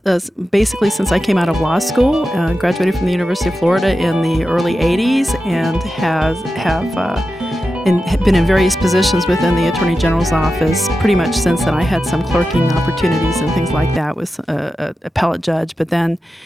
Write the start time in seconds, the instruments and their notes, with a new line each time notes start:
0.60 steel-string acoustic guitar G2 B4, kick
0.72 clean electric guitar B4
0.82 steel-string acoustic guitar D4, clean electric guitar A4, snare, low agogo
1.06 steel-string acoustic guitar G3, clean electric guitar B4, kick, snare, low agogo
1.20 clean electric guitar G4
1.31 clean electric guitar B4, steel-string acoustic guitar D5
1.43 clean electric guitar G4
1.52 steel-string acoustic guitar D3 D4, clean electric guitar B4, kick, snare, low agogo
1.65 clean electric guitar A4
1.76 steel-string acoustic guitar B3, clean electric guitar G4
1.89 clean electric guitar A4, snare, low agogo
2.00 steel-string acoustic guitar G3 D4, clean electric guitar B4, kick
2.12 clean electric guitar D5, snare
2.24 clean electric guitar B4, snare, low agogo
2.48 steel-string acoustic guitar G2 B4, clean electric guitar A4, kick
2.70 steel-string acoustic guitar D4, clean electric guitar G4, snare, low agogo
2.83 clean electric guitar A4
2.94 steel-string acoustic guitar G3, kick, snare, low agogo
3.07 clean electric guitar G4
3.18 clean electric guitar A4, steel-string acoustic guitar D5
3.30 clean electric guitar B4
3.41 steel-string acoustic guitar D3 D4, clean electric guitar A4, kick, snare, low agogo
3.53 clean electric guitar G4, snare
3.66 steel-string acoustic guitar B3, clean electric guitar A4
3.76 snare, low agogo
3.88 steel-string acoustic guitar A2, clean electric guitar G4, kick
4.00 clean electric guitar B4
4.11 steel-string acoustic guitar B2, clean electric guitar D5, low agogo
4.24 clean electric guitar B4
4.35 steel-string acoustic guitar C3 G4, kick
4.48 clean electric guitar B4
4.58 steel-string acoustic guitar E4, clean electric guitar A4, snare, low agogo
4.69 high conga, low conga
4.81 steel-string acoustic guitar G3, clean electric guitar B4, kick, snare, low agogo
4.93 clean electric guitar G4, high conga
5.04 steel-string acoustic guitar G4, clean electric guitar A4, low conga
5.16 clean electric guitar G4
5.28 steel-string acoustic guitar E4, clean electric guitar B4, muted steel-string acoustic guitar stroke, kick, snare, low agogo
5.40 clean electric guitar A4
5.52 steel-string acoustic guitar C4, clean electric guitar G4, high conga
5.63 clean electric guitar A4, snare, low agogo
5.74 steel-string acoustic guitar G3 E4, clean electric guitar B4, kick
5.86 clean electric guitar C5, snare
5.98 steel-string acoustic guitar C4, clean electric guitar B4, snare, low conga, low agogo
6.21 steel-string acoustic guitar C3 G4, clean electric guitar A4, kick
6.45 steel-string acoustic guitar E4, clean electric guitar G4, snare, low agogo
6.57 clean electric guitar A4, high conga
6.68 steel-string acoustic guitar G3, kick, snare, low agogo
6.81 clean electric guitar G4, high conga
6.92 steel-string acoustic guitar G4, clean electric guitar A4, low conga
7.05 clean electric guitar B4
7.16 steel-string acoustic guitar G2 E4, clean electric guitar A4, kick, snare, low agogo
7.28 clean electric guitar G4
7.40 steel-string acoustic guitar C4, clean electric guitar A4, high conga
7.51 snare, low agogo
7.62 steel-string acoustic guitar B2, clean electric guitar G4, kick
7.75 clean electric guitar B4
7.86 steel-string acoustic guitar A2, clean electric guitar C5, low conga, low agogo
7.98 clean electric guitar A4
8.10 upright bass G1, steel-string acoustic guitar B4, muted steel-string acoustic guitar stroke, kick
8.21 clean electric guitar B4
8.33 steel-string acoustic guitar D4, clean electric guitar A4, snare, low agogo
8.56 steel-string acoustic guitar G3 D4, horn section B3 G4, clean electric guitar B4, kick, snare, low agogo
8.69 upright bass D2, clean electric guitar G4, snare
8.80 upright bass G2, horn section D4 B4, clean electric guitar B4, snare, high conga, low conga
8.93 clean electric guitar G4
9.03 steel-string acoustic guitar D3, clean electric guitar B4, kick, snare, low agogo
9.15 clean electric guitar A4, snare
9.27 upright bass D2, horn section C4 A4, steel-string acoustic guitar D4, clean electric guitar G4
9.38 clean electric guitar A4, snare, high conga, low agogo
9.50 steel-string acoustic guitar G3, clean electric guitar B4, kick
9.62 clean electric guitar D5, high conga
9.73 upright bass G1, steel-string acoustic guitar B3, horn section B3 G4, clean electric guitar B4, snare, low conga, low agogo
9.95 upright bass G1, steel-string acoustic guitar G2 D4, clean electric guitar A4, kick
10.00 horn section G3 E4
10.20 horn section A3 F#4, steel-string acoustic guitar D4, clean electric guitar G4, snare, low agogo
10.31 clean electric guitar A4
10.42 steel-string acoustic guitar G3 D4, kick, snare, low agogo
10.55 upright bass D2, clean electric guitar G4
10.66 upright bass G2, horn section B3 G4, clean electric guitar A4, snare, low conga
10.79 clean electric guitar B4
10.89 steel-string acoustic guitar B3, clean electric guitar A4, muted steel-string acoustic guitar stroke, kick, snare, low agogo
11.01 clean electric guitar G4, snare
11.12 upright bass D2, steel-string acoustic guitar D4, clean electric guitar A4
11.24 snare, high conga, low agogo
11.35 steel-string acoustic guitar A2, clean electric guitar G4, kick
11.49 clean electric guitar B4, high conga
11.59 upright bass B1, steel-string acoustic guitar B2, clean electric guitar D5, snare, low conga, low agogo
11.73 clean electric guitar B4
11.81 upright bass C2, steel-string acoustic guitar C3 G4, kick
11.95 clean electric guitar B4
12.06 steel-string acoustic guitar E4, clean electric guitar A4, snare, low agogo
12.28 steel-string acoustic guitar G3 D4, horn section C4 G4, clean electric guitar B4, kick, snare, low agogo
12.41 upright bass G2, steel-string acoustic guitar E4, clean electric guitar G4
12.54 upright bass C3, horn section D4 B4, clean electric guitar B4, high conga, low conga
12.66 muted clean electric guitar stroke
12.75 steel-string acoustic guitar G2 C4, clean electric guitar B4, kick, snare, low agogo
13.00 upright bass G2, horn section C4 A4, steel-string acoustic guitar E4, clean electric guitar G4
13.12 clean electric guitar A4, snare, high conga, low agogo
13.22 steel-string acoustic guitar G3, clean electric guitar B4, kick
13.35 clean electric guitar C5, snare, high conga
13.46 upright bass C2, horn section B3 G4, steel-string acoustic guitar C4, clean electric guitar B4, snare, low conga, low agogo
13.68 upright bass C2, steel-string acoustic guitar C3 E4, clean electric guitar A4, kick
13.93 steel-string acoustic guitar D4, clean electric guitar G4